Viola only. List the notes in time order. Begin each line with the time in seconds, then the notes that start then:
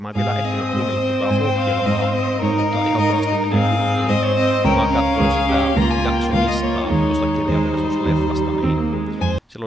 0.45 C4
1.02 C4
1.58 C4
2.14 C4
2.42 D#4
2.69 D#4
3.25 D#4
3.53 C4
3.81 C4
4.37 C4
4.65 C#4
4.92 C#4
5.48 C#4
5.77 A#3
6.05 A#3
6.61 A#3
6.90 G#3
7.19 G#3
7.48 G#3
7.76 G3
8.63 C4
8.78 A#3
8.92 G#3